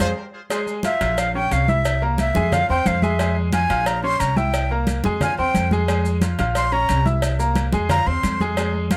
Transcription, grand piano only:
0.00 G#4 C5 F5
0.51 G#3 G#4 G#5
0.84 F4 F5 F6
1.01 F4 F5 F6
1.35 C#4 C#5 C#6
1.69 E4 E5 E6
2.02 A#3 A#4 A#5
2.35 G#3 G#4 G#5
2.53 F4 F5 F6
2.70 C4 C5 C6
3.03 G#3 G#4 G#5
3.20 G#3 G#4 G#5
3.53 F4 F5 F6
3.70 F4 F5 F6
4.04 C#4 C#5 C#6
4.37 E4 E5 E6
4.71 A#3 A#4 A#5
5.05 G#3 G#4 G#5
5.22 F4 F5 F6
5.38 C4 C5 C6
5.72 G#3 G#4 G#5
5.89 G#3 G#4 G#5
6.22 F4 F5 F6
6.39 F4 F5 F6
6.72 C#4 C#5 C#6
7.05 E4 E5 E6
7.39 A#3 A#4 A#5
7.73 G#3 G#4 G#5
7.90 F4 F5 F6
8.07 C4 C5 C6
8.41 G#3 G#4 G#5
8.58 G#3 G#4 G#5
8.92 F4 F5 F6

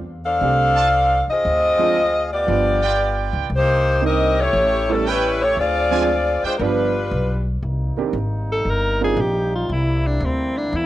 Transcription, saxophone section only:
0.25 D4 A4 C5 F5
1.30 C4 F4 G#4 D#5
2.32 B3 F4 G4 D5
3.56 A#3 D#4 G4 C5
4.06 C4 G4 A#4 D#5
4.40 A3 E4 G4 C#5
4.91 G3 C#4 E4 A4
5.08 G3 C#4 E4 B4
5.42 A3 E4 G4 C#5
5.59 C4 F4 G#4 D5
6.45 G#3 D4 F4 C5
6.58 G3 A#4
6.62 D4 F4 B4

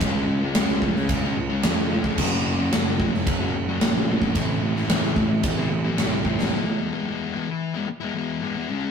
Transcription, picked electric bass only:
0.01 C#2
0.28 C#2
0.56 C#2
1.09 C#2
1.38 C#2
1.64 F2
2.18 F#1
2.45 F#1
2.72 F#1
3.27 F#1
3.54 F#1
3.81 A#1
4.35 A1
4.62 A1
4.89 A1
5.44 A1
5.71 A1
5.98 C2

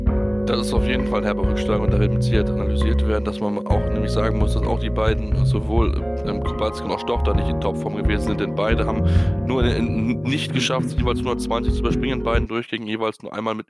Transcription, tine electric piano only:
Already playing: G#3 F#4 A#4 B4 C#5
0.06 G#3 F#4 A#4 B4 C#5
0.76 G#3 F#4 A#4 B4
0.80 C#5
1.43 G#3 F#4 A#4 B4
1.47 C#5
2.34 G#3 F#4 A#4 B4
2.38 C#5
3.70 A#3 F4 G#4 C5 C#5
3.75 D#5
5.98 A#3 F4 G#4 C5 C#5
6.02 F5
6.46 C6 D#6
6.70 G#5 C6
6.91 G5 A#5
7.15 F5 G#5
7.34 D#3 A#3 F4 G4 C#5
8.03 D#3 A#3 F4 G4
8.07 C5
8.71 D#3 A#3 F4 G4
8.75 C#5
9.61 D#3 A#3 F4 G4
9.66 A#4
10.98 G#3 B3 F#4
11.31 A#4
11.60 G#4
11.91 F#4
12.20 A#4

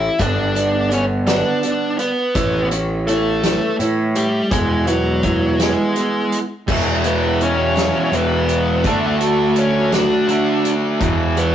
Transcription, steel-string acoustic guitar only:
0.18 D3 G3 B3 D4
0.55 D3 G3 B3 D4
0.91 D3 G3 B3
1.27 D3 G3 B3 D4
1.63 D3 G3 B3 D4
2.35 E3 A3 C#4 E4
2.71 E3 A3 C#4 E4
3.08 E3 A3 C#4 E4
3.43 E3 A3 C#4 E4
3.80 E3 A3 C#4 E4
4.52 E3 G#3 B3 E4
4.88 E3 G#3 B3 E4
5.23 E3 G#3 B3 E4
5.59 E3 G#3 B3 E4
5.96 E3 G#3 B3 E4
6.68 E3
7.05 G#3
7.41 B3
7.76 G#3
8.12 E3
8.48 B3
8.84 D3
9.21 F#3
9.57 A3
9.92 F#3
10.28 D3
10.65 A3
11.01 E3
11.37 G#3

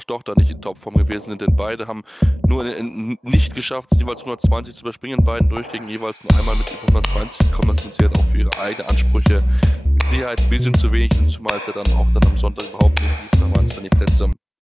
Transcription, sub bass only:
6.30 D#1
6.88 F#1
7.40 D#1
7.63 D#2
8.00 A#1
8.15 A#1
8.89 B1
9.26 B1
9.85 C#2
10.37 B1
10.59 B2
10.74 B1
11.11 D#2
11.85 A#1
12.81 D2
13.33 F2
13.55 A#2
13.92 A#1
14.07 A#1

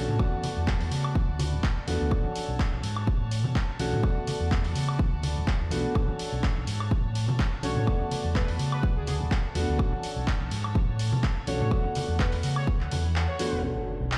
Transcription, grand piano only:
Already playing: A3 C#4 D4 F#4
0.19 A3 B3 F#4 D5
1.87 A3 B3 D4 F#4
2.11 C#4 D4 F#4 A4
3.79 A3 C#4 D4 F#4
4.03 A3 B3 F#4 D5
5.71 A3 B3 D4 F#4
5.95 C#4 D4 F#4 A4
7.63 A3 C#4 D4 F#4
7.87 A3 B3 F#4 D5
9.55 A3 B3 D4 F#4
9.78 C#4 D4 F#4 A4
11.47 A3 C#4 D4 F#4
11.71 A3 B3 F#4 D5
13.39 A3 B3 D4 F#4
13.62 C#4 D4 A4

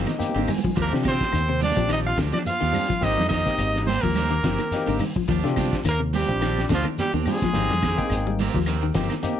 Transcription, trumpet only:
0.82 A#4
1.08 C5
1.64 D5
1.93 D#5
2.07 F5
2.33 D5
2.48 F5
3.04 D#5
3.29 D#5
3.87 C5
4.02 A#4
5.89 A#4
6.16 G4
6.74 F4
7.00 G4
7.27 G#4

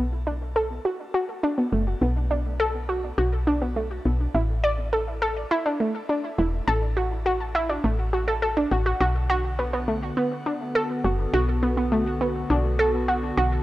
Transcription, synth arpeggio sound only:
Already playing: B3
0.27 D4
0.56 A4
0.85 F#4
1.14 F#4
1.43 D4
1.58 B3
1.72 A3
2.02 B3
2.31 D4
2.60 A4
2.89 F#4
3.18 F#4
3.47 D4
3.62 B3
3.76 A3
4.05 B3
4.34 E4
4.64 D5
4.93 A4
5.22 A4
5.51 E4
5.66 D4
5.80 A3
6.09 D4
6.38 E4
6.68 A4
6.97 F#4
7.26 F#4
7.55 E4
7.69 D4
7.84 A3
8.13 F#4
8.28 A4
8.42 A4
8.57 D4
8.71 F#4
8.86 F#4
9.01 F#4
9.30 F#4
9.59 B3
9.73 B3
9.88 A3
10.17 B3
10.46 D4
10.75 A4
11.04 F#4
11.34 F#4
11.63 B3
11.77 B3
11.92 A3
12.21 B3
12.50 D4
12.79 A4
13.08 F#4
13.37 F#4

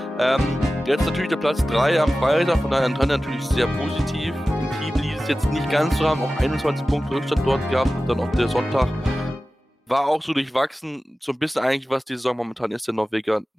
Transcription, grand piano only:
Already playing: G#3 C4 D#4 G4
0.37 G#3 C4 D#4 G4
0.60 G#3 C4 D#4
0.97 G#3 C4 D#4
1.57 G#3 A#3 D#4 F4
3.50 G#3 C4 D#4 G4
4.47 A3 C4 D#4 F#4
5.43 G#3 A#3 D#4 F4
7.35 G#3 C4 D#4 G4
8.32 A3 C4 D#4 F#4
9.07 G#3 C4 D#4 G4

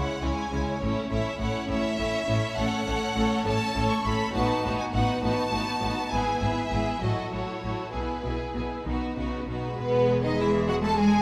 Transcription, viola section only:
Already playing: G#3 C#4
0.23 G#3 C#4
0.53 G#3 C#4
0.82 A3 C#4
1.10 A3 C#4
1.40 A3 C#4
1.69 A3 C#4
1.99 A3 C#4
2.29 A3 C#4
2.58 A3 C#4
2.87 A3 C#4
3.16 A3 C#4
3.46 A3 C#4
3.75 A3 C#4
4.04 A3 C#4
4.34 B3 D#4
4.64 B3 D#4
4.94 B3 D#4
5.23 B3 D#4
5.52 B3 D#4
5.81 B3 D#4
6.11 B3 E4
6.42 B3 E4
6.71 B3 E4
7.01 F#3 E4
7.32 F#3 E4
7.62 F#3 E4
7.93 B3 E4
8.24 B3 E4
8.54 B3 E4
8.85 B3 D#4
9.16 B3 D#4
9.47 B3 D#4
9.78 G#3 G#4

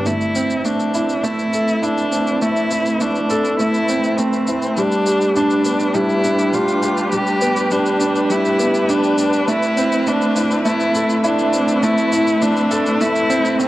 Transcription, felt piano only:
0.06 A3
0.36 C4
0.65 A3
0.95 E4
1.24 A3
1.53 A4
1.82 E4
2.12 C4
2.42 A3
2.71 E4
3.01 A3
3.30 A4
3.60 A3
3.89 C4
4.19 A3
4.48 E4
4.78 G3
5.06 G4
5.36 D4
5.66 B3
5.95 G3
6.24 D4
6.54 G3
6.83 G4
7.13 G3
7.42 B3
7.72 G3
8.01 D4
8.30 G3
8.59 B3
8.89 D4
9.18 D4
9.48 A3
9.77 C4
10.07 A3
10.36 E4
10.65 A3
10.95 A4
11.24 E4
11.53 C4
11.83 A3
12.12 E4
12.42 A3
12.71 A4
13.01 A3
13.30 C4
13.60 A3

